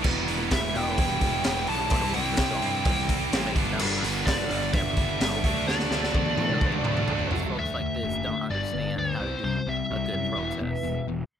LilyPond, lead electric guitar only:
\new Staff \with { instrumentName = "Lead electric guitar" } { \time 4/4 \key d \mixolydian \tempo 4 = 128 r4 e''8 g''4. g''8 a''8~ | a''8 g''2. r8 | r4 d''4 e''4 e''4 | d''2.~ d''8 r8 |
e''2 d''4 c''4 | c''8 e''2. r8 | }